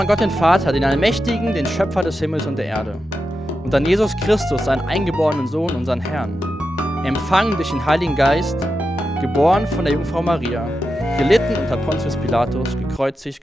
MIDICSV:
0, 0, Header, 1, 6, 480
1, 0, Start_track
1, 0, Key_signature, -6, "minor"
1, 0, Tempo, 366748
1, 242, Time_signature, 4, 2, 24, 8
1, 16969, End_track
2, 0, Start_track
2, 0, Title_t, "Flute"
2, 0, Program_c, 0, 73
2, 13936, Note_on_c, 0, 73, 81
2, 14150, Note_off_c, 0, 73, 0
2, 14173, Note_on_c, 0, 75, 92
2, 14413, Note_on_c, 0, 77, 112
2, 14433, Note_off_c, 0, 75, 0
2, 14895, Note_on_c, 0, 75, 98
2, 14915, Note_off_c, 0, 77, 0
2, 15366, Note_on_c, 0, 73, 84
2, 15385, Note_off_c, 0, 75, 0
2, 16322, Note_off_c, 0, 73, 0
2, 16969, End_track
3, 0, Start_track
3, 0, Title_t, "Grand piano"
3, 0, Program_c, 1, 0
3, 0, Note_on_c, 1, 80, 100
3, 226, Note_on_c, 1, 56, 56
3, 230, Note_off_c, 1, 80, 0
3, 231, Note_on_c, 1, 57, 50
3, 236, Note_on_c, 1, 59, 48
3, 237, Note_on_c, 1, 81, 99
3, 241, Note_on_c, 1, 64, 61
3, 473, Note_off_c, 1, 81, 0
3, 478, Note_on_c, 1, 78, 88
3, 713, Note_off_c, 1, 78, 0
3, 721, Note_on_c, 1, 73, 73
3, 919, Note_off_c, 1, 56, 0
3, 921, Note_off_c, 1, 57, 0
3, 924, Note_off_c, 1, 59, 0
3, 927, Note_off_c, 1, 64, 0
3, 955, Note_off_c, 1, 73, 0
3, 957, Note_on_c, 1, 69, 89
3, 1185, Note_on_c, 1, 57, 58
3, 1193, Note_off_c, 1, 69, 0
3, 1195, Note_on_c, 1, 61, 53
3, 1199, Note_on_c, 1, 68, 82
3, 1206, Note_on_c, 1, 63, 65
3, 1434, Note_off_c, 1, 68, 0
3, 1439, Note_on_c, 1, 73, 85
3, 1674, Note_off_c, 1, 73, 0
3, 1679, Note_on_c, 1, 77, 91
3, 1915, Note_off_c, 1, 77, 0
3, 1922, Note_on_c, 1, 74, 90
3, 2107, Note_off_c, 1, 57, 0
3, 2112, Note_off_c, 1, 61, 0
3, 2118, Note_off_c, 1, 63, 0
3, 2149, Note_on_c, 1, 54, 56
3, 2152, Note_on_c, 1, 56, 46
3, 2156, Note_off_c, 1, 74, 0
3, 2159, Note_on_c, 1, 58, 50
3, 2163, Note_on_c, 1, 75, 75
3, 2165, Note_on_c, 1, 63, 60
3, 2476, Note_off_c, 1, 54, 0
3, 2477, Note_off_c, 1, 56, 0
3, 2481, Note_off_c, 1, 58, 0
3, 2484, Note_off_c, 1, 63, 0
3, 3118, Note_on_c, 1, 54, 53
3, 3119, Note_on_c, 1, 56, 47
3, 3123, Note_on_c, 1, 58, 49
3, 3126, Note_on_c, 1, 63, 56
3, 3337, Note_off_c, 1, 54, 0
3, 3338, Note_off_c, 1, 56, 0
3, 3340, Note_off_c, 1, 58, 0
3, 3342, Note_off_c, 1, 63, 0
3, 3552, Note_off_c, 1, 75, 0
3, 4073, Note_on_c, 1, 55, 56
3, 4083, Note_on_c, 1, 61, 49
3, 4087, Note_on_c, 1, 65, 59
3, 4774, Note_off_c, 1, 55, 0
3, 4781, Note_off_c, 1, 61, 0
3, 4788, Note_off_c, 1, 65, 0
3, 4794, Note_on_c, 1, 55, 48
3, 4801, Note_on_c, 1, 61, 45
3, 4807, Note_on_c, 1, 65, 53
3, 5015, Note_off_c, 1, 55, 0
3, 5019, Note_off_c, 1, 61, 0
3, 5023, Note_off_c, 1, 65, 0
3, 5281, Note_on_c, 1, 80, 91
3, 5516, Note_off_c, 1, 80, 0
3, 5523, Note_on_c, 1, 79, 79
3, 5757, Note_off_c, 1, 79, 0
3, 5761, Note_on_c, 1, 77, 104
3, 5995, Note_on_c, 1, 58, 51
3, 5996, Note_off_c, 1, 77, 0
3, 6000, Note_on_c, 1, 59, 49
3, 6009, Note_on_c, 1, 66, 58
3, 6009, Note_on_c, 1, 78, 88
3, 6237, Note_on_c, 1, 80, 85
3, 6240, Note_off_c, 1, 78, 0
3, 6474, Note_off_c, 1, 80, 0
3, 6484, Note_on_c, 1, 81, 83
3, 6683, Note_off_c, 1, 58, 0
3, 6686, Note_off_c, 1, 59, 0
3, 6691, Note_off_c, 1, 66, 0
3, 6717, Note_off_c, 1, 81, 0
3, 6721, Note_on_c, 1, 82, 97
3, 6887, Note_off_c, 1, 82, 0
3, 6907, Note_on_c, 1, 82, 76
3, 6941, Note_off_c, 1, 82, 0
3, 6966, Note_on_c, 1, 83, 107
3, 7110, Note_off_c, 1, 83, 0
3, 7913, Note_on_c, 1, 56, 52
3, 7922, Note_on_c, 1, 59, 54
3, 7931, Note_on_c, 1, 63, 61
3, 8405, Note_on_c, 1, 87, 90
3, 8601, Note_off_c, 1, 56, 0
3, 8606, Note_off_c, 1, 59, 0
3, 8611, Note_off_c, 1, 63, 0
3, 8637, Note_off_c, 1, 87, 0
3, 8637, Note_on_c, 1, 85, 102
3, 8873, Note_off_c, 1, 85, 0
3, 8875, Note_on_c, 1, 56, 59
3, 8883, Note_on_c, 1, 62, 56
3, 8886, Note_on_c, 1, 86, 108
3, 8890, Note_on_c, 1, 66, 64
3, 9117, Note_off_c, 1, 86, 0
3, 9121, Note_on_c, 1, 78, 83
3, 9354, Note_off_c, 1, 78, 0
3, 9364, Note_on_c, 1, 83, 90
3, 9595, Note_off_c, 1, 83, 0
3, 9599, Note_on_c, 1, 86, 120
3, 9790, Note_off_c, 1, 56, 0
3, 9794, Note_off_c, 1, 62, 0
3, 9797, Note_off_c, 1, 66, 0
3, 9833, Note_off_c, 1, 86, 0
3, 9837, Note_on_c, 1, 54, 54
3, 9842, Note_on_c, 1, 61, 52
3, 9848, Note_on_c, 1, 85, 81
3, 9850, Note_on_c, 1, 65, 62
3, 10077, Note_off_c, 1, 85, 0
3, 10081, Note_on_c, 1, 83, 106
3, 10158, Note_off_c, 1, 54, 0
3, 10161, Note_off_c, 1, 61, 0
3, 10164, Note_off_c, 1, 65, 0
3, 10313, Note_off_c, 1, 83, 0
3, 10325, Note_on_c, 1, 82, 82
3, 10555, Note_off_c, 1, 82, 0
3, 10562, Note_on_c, 1, 80, 96
3, 10791, Note_on_c, 1, 58, 63
3, 10793, Note_off_c, 1, 80, 0
3, 10799, Note_on_c, 1, 61, 55
3, 10806, Note_on_c, 1, 81, 109
3, 10808, Note_on_c, 1, 64, 66
3, 11035, Note_on_c, 1, 72, 77
3, 11036, Note_off_c, 1, 81, 0
3, 11270, Note_off_c, 1, 72, 0
3, 11279, Note_on_c, 1, 76, 86
3, 11512, Note_off_c, 1, 76, 0
3, 11514, Note_on_c, 1, 79, 102
3, 11706, Note_off_c, 1, 58, 0
3, 11710, Note_off_c, 1, 61, 0
3, 11715, Note_off_c, 1, 64, 0
3, 11746, Note_on_c, 1, 56, 58
3, 11749, Note_off_c, 1, 79, 0
3, 11752, Note_on_c, 1, 59, 51
3, 11758, Note_on_c, 1, 80, 102
3, 11763, Note_on_c, 1, 63, 61
3, 11991, Note_off_c, 1, 80, 0
3, 11992, Note_on_c, 1, 78, 100
3, 12227, Note_off_c, 1, 78, 0
3, 12230, Note_on_c, 1, 77, 88
3, 12435, Note_off_c, 1, 56, 0
3, 12438, Note_off_c, 1, 59, 0
3, 12444, Note_off_c, 1, 63, 0
3, 12466, Note_off_c, 1, 77, 0
3, 12472, Note_on_c, 1, 74, 96
3, 12704, Note_on_c, 1, 56, 60
3, 12711, Note_on_c, 1, 59, 54
3, 12718, Note_on_c, 1, 62, 73
3, 13502, Note_off_c, 1, 74, 0
3, 13622, Note_off_c, 1, 56, 0
3, 13626, Note_off_c, 1, 59, 0
3, 13629, Note_off_c, 1, 62, 0
3, 13676, Note_on_c, 1, 49, 73
3, 13679, Note_on_c, 1, 61, 73
3, 14070, Note_off_c, 1, 49, 0
3, 14071, Note_off_c, 1, 61, 0
3, 14157, Note_on_c, 1, 54, 60
3, 14161, Note_on_c, 1, 66, 64
3, 14354, Note_off_c, 1, 54, 0
3, 14356, Note_off_c, 1, 66, 0
3, 14395, Note_on_c, 1, 58, 68
3, 14399, Note_on_c, 1, 70, 71
3, 14789, Note_off_c, 1, 58, 0
3, 14792, Note_off_c, 1, 70, 0
3, 14872, Note_on_c, 1, 61, 75
3, 14877, Note_on_c, 1, 73, 71
3, 15268, Note_off_c, 1, 61, 0
3, 15271, Note_off_c, 1, 73, 0
3, 15355, Note_on_c, 1, 54, 75
3, 15360, Note_on_c, 1, 66, 70
3, 15553, Note_off_c, 1, 54, 0
3, 15556, Note_off_c, 1, 66, 0
3, 15600, Note_on_c, 1, 52, 62
3, 15603, Note_on_c, 1, 64, 64
3, 15796, Note_off_c, 1, 52, 0
3, 15798, Note_off_c, 1, 64, 0
3, 15836, Note_on_c, 1, 49, 79
3, 15840, Note_on_c, 1, 61, 76
3, 16034, Note_off_c, 1, 49, 0
3, 16036, Note_off_c, 1, 61, 0
3, 16078, Note_on_c, 1, 52, 65
3, 16081, Note_on_c, 1, 64, 61
3, 16275, Note_off_c, 1, 52, 0
3, 16277, Note_off_c, 1, 64, 0
3, 16319, Note_on_c, 1, 47, 88
3, 16321, Note_on_c, 1, 59, 82
3, 16713, Note_off_c, 1, 47, 0
3, 16714, Note_off_c, 1, 59, 0
3, 16796, Note_on_c, 1, 51, 71
3, 16801, Note_on_c, 1, 63, 74
3, 16969, Note_off_c, 1, 51, 0
3, 16969, Note_off_c, 1, 63, 0
3, 16969, End_track
4, 0, Start_track
4, 0, Title_t, "Baritone saxophone"
4, 0, Program_c, 2, 67
4, 13924, Note_on_c, 2, 46, 69
4, 14144, Note_off_c, 2, 46, 0
4, 14160, Note_on_c, 2, 46, 75
4, 14402, Note_on_c, 2, 49, 88
4, 14422, Note_off_c, 2, 46, 0
4, 14881, Note_on_c, 2, 46, 85
4, 14900, Note_off_c, 2, 49, 0
4, 15358, Note_on_c, 2, 45, 73
4, 15378, Note_off_c, 2, 46, 0
4, 16319, Note_off_c, 2, 45, 0
4, 16969, End_track
5, 0, Start_track
5, 0, Title_t, "Fingered electric bass"
5, 0, Program_c, 3, 33
5, 0, Note_on_c, 3, 30, 84
5, 881, Note_off_c, 3, 30, 0
5, 951, Note_on_c, 3, 35, 88
5, 1403, Note_off_c, 3, 35, 0
5, 1431, Note_on_c, 3, 37, 73
5, 1661, Note_off_c, 3, 37, 0
5, 1677, Note_on_c, 3, 40, 92
5, 2805, Note_off_c, 3, 40, 0
5, 2875, Note_on_c, 3, 44, 93
5, 3550, Note_off_c, 3, 44, 0
5, 3599, Note_on_c, 3, 39, 84
5, 4726, Note_off_c, 3, 39, 0
5, 4796, Note_on_c, 3, 34, 94
5, 5247, Note_off_c, 3, 34, 0
5, 5280, Note_on_c, 3, 34, 72
5, 5506, Note_off_c, 3, 34, 0
5, 5516, Note_on_c, 3, 32, 91
5, 6644, Note_off_c, 3, 32, 0
5, 6711, Note_on_c, 3, 44, 96
5, 7386, Note_off_c, 3, 44, 0
5, 7433, Note_on_c, 3, 41, 89
5, 8561, Note_off_c, 3, 41, 0
5, 8634, Note_on_c, 3, 40, 93
5, 9307, Note_off_c, 3, 40, 0
5, 9353, Note_on_c, 3, 39, 86
5, 10480, Note_off_c, 3, 39, 0
5, 10550, Note_on_c, 3, 36, 90
5, 11223, Note_off_c, 3, 36, 0
5, 11264, Note_on_c, 3, 41, 88
5, 12394, Note_off_c, 3, 41, 0
5, 12468, Note_on_c, 3, 34, 96
5, 13142, Note_off_c, 3, 34, 0
5, 13188, Note_on_c, 3, 39, 88
5, 14316, Note_off_c, 3, 39, 0
5, 14387, Note_on_c, 3, 34, 91
5, 15062, Note_off_c, 3, 34, 0
5, 15110, Note_on_c, 3, 30, 86
5, 16238, Note_off_c, 3, 30, 0
5, 16312, Note_on_c, 3, 35, 92
5, 16969, Note_off_c, 3, 35, 0
5, 16969, End_track
6, 0, Start_track
6, 0, Title_t, "Drums"
6, 2, Note_on_c, 9, 60, 35
6, 133, Note_off_c, 9, 60, 0
6, 241, Note_on_c, 9, 60, 70
6, 372, Note_off_c, 9, 60, 0
6, 482, Note_on_c, 9, 60, 38
6, 612, Note_off_c, 9, 60, 0
6, 720, Note_on_c, 9, 60, 60
6, 851, Note_off_c, 9, 60, 0
6, 1199, Note_on_c, 9, 60, 68
6, 1330, Note_off_c, 9, 60, 0
6, 1442, Note_on_c, 9, 60, 35
6, 1573, Note_off_c, 9, 60, 0
6, 1682, Note_on_c, 9, 60, 70
6, 1682, Note_on_c, 9, 61, 77
6, 1813, Note_off_c, 9, 60, 0
6, 1813, Note_off_c, 9, 61, 0
6, 1927, Note_on_c, 9, 60, 36
6, 2058, Note_off_c, 9, 60, 0
6, 2164, Note_on_c, 9, 60, 68
6, 2295, Note_off_c, 9, 60, 0
6, 2407, Note_on_c, 9, 60, 37
6, 2538, Note_off_c, 9, 60, 0
6, 2650, Note_on_c, 9, 60, 58
6, 2781, Note_off_c, 9, 60, 0
6, 2891, Note_on_c, 9, 60, 34
6, 3022, Note_off_c, 9, 60, 0
6, 3134, Note_on_c, 9, 60, 64
6, 3265, Note_off_c, 9, 60, 0
6, 3607, Note_on_c, 9, 60, 64
6, 3607, Note_on_c, 9, 61, 81
6, 3738, Note_off_c, 9, 60, 0
6, 3738, Note_off_c, 9, 61, 0
6, 3847, Note_on_c, 9, 60, 34
6, 3978, Note_off_c, 9, 60, 0
6, 4088, Note_on_c, 9, 60, 67
6, 4219, Note_off_c, 9, 60, 0
6, 4330, Note_on_c, 9, 60, 35
6, 4461, Note_off_c, 9, 60, 0
6, 4568, Note_on_c, 9, 60, 61
6, 4699, Note_off_c, 9, 60, 0
6, 5044, Note_on_c, 9, 60, 68
6, 5175, Note_off_c, 9, 60, 0
6, 5283, Note_on_c, 9, 60, 35
6, 5414, Note_off_c, 9, 60, 0
6, 5519, Note_on_c, 9, 60, 67
6, 5519, Note_on_c, 9, 61, 80
6, 5650, Note_off_c, 9, 60, 0
6, 5650, Note_off_c, 9, 61, 0
6, 5760, Note_on_c, 9, 60, 34
6, 5891, Note_off_c, 9, 60, 0
6, 6001, Note_on_c, 9, 60, 69
6, 6132, Note_off_c, 9, 60, 0
6, 6244, Note_on_c, 9, 60, 36
6, 6375, Note_off_c, 9, 60, 0
6, 6483, Note_on_c, 9, 60, 67
6, 6614, Note_off_c, 9, 60, 0
6, 6725, Note_on_c, 9, 60, 36
6, 6856, Note_off_c, 9, 60, 0
6, 6964, Note_on_c, 9, 60, 63
6, 7095, Note_off_c, 9, 60, 0
6, 7443, Note_on_c, 9, 60, 70
6, 7443, Note_on_c, 9, 61, 82
6, 7574, Note_off_c, 9, 60, 0
6, 7574, Note_off_c, 9, 61, 0
6, 7684, Note_on_c, 9, 60, 35
6, 7815, Note_off_c, 9, 60, 0
6, 7923, Note_on_c, 9, 60, 73
6, 8054, Note_off_c, 9, 60, 0
6, 8166, Note_on_c, 9, 60, 37
6, 8297, Note_off_c, 9, 60, 0
6, 8401, Note_on_c, 9, 60, 63
6, 8532, Note_off_c, 9, 60, 0
6, 8879, Note_on_c, 9, 60, 67
6, 9010, Note_off_c, 9, 60, 0
6, 9123, Note_on_c, 9, 60, 33
6, 9254, Note_off_c, 9, 60, 0
6, 9361, Note_on_c, 9, 60, 70
6, 9361, Note_on_c, 9, 61, 79
6, 9492, Note_off_c, 9, 60, 0
6, 9492, Note_off_c, 9, 61, 0
6, 9604, Note_on_c, 9, 60, 35
6, 9735, Note_off_c, 9, 60, 0
6, 9843, Note_on_c, 9, 60, 69
6, 9974, Note_off_c, 9, 60, 0
6, 10085, Note_on_c, 9, 60, 38
6, 10216, Note_off_c, 9, 60, 0
6, 10324, Note_on_c, 9, 60, 62
6, 10455, Note_off_c, 9, 60, 0
6, 10566, Note_on_c, 9, 60, 36
6, 10697, Note_off_c, 9, 60, 0
6, 10805, Note_on_c, 9, 60, 75
6, 10936, Note_off_c, 9, 60, 0
6, 11283, Note_on_c, 9, 60, 67
6, 11283, Note_on_c, 9, 61, 83
6, 11414, Note_off_c, 9, 60, 0
6, 11414, Note_off_c, 9, 61, 0
6, 11518, Note_on_c, 9, 60, 36
6, 11649, Note_off_c, 9, 60, 0
6, 11760, Note_on_c, 9, 60, 68
6, 11891, Note_off_c, 9, 60, 0
6, 12002, Note_on_c, 9, 60, 38
6, 12133, Note_off_c, 9, 60, 0
6, 12242, Note_on_c, 9, 60, 66
6, 12373, Note_off_c, 9, 60, 0
6, 12480, Note_on_c, 9, 60, 81
6, 12611, Note_off_c, 9, 60, 0
6, 12720, Note_on_c, 9, 60, 82
6, 12851, Note_off_c, 9, 60, 0
6, 12961, Note_on_c, 9, 60, 92
6, 13092, Note_off_c, 9, 60, 0
6, 13437, Note_on_c, 9, 61, 91
6, 13568, Note_off_c, 9, 61, 0
6, 13681, Note_on_c, 9, 60, 69
6, 13812, Note_off_c, 9, 60, 0
6, 14158, Note_on_c, 9, 60, 58
6, 14289, Note_off_c, 9, 60, 0
6, 14641, Note_on_c, 9, 60, 63
6, 14772, Note_off_c, 9, 60, 0
6, 15120, Note_on_c, 9, 60, 68
6, 15120, Note_on_c, 9, 61, 75
6, 15251, Note_off_c, 9, 60, 0
6, 15251, Note_off_c, 9, 61, 0
6, 15598, Note_on_c, 9, 60, 69
6, 15729, Note_off_c, 9, 60, 0
6, 15840, Note_on_c, 9, 60, 35
6, 15971, Note_off_c, 9, 60, 0
6, 16079, Note_on_c, 9, 60, 59
6, 16210, Note_off_c, 9, 60, 0
6, 16321, Note_on_c, 9, 60, 36
6, 16452, Note_off_c, 9, 60, 0
6, 16563, Note_on_c, 9, 60, 64
6, 16693, Note_off_c, 9, 60, 0
6, 16806, Note_on_c, 9, 60, 34
6, 16937, Note_off_c, 9, 60, 0
6, 16969, End_track
0, 0, End_of_file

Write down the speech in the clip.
an Gott den Vater, den Allmächtigen, den Schöpfer des Himmels und der Erde. Und an Jesus Christus, seinen eingeborenen Sohn, unseren Herrn. Empfangen durch den Heiligen Geist, geboren von der Jungfrau Maria, gelitten unter Pontius Pilatus, gekreuzigt,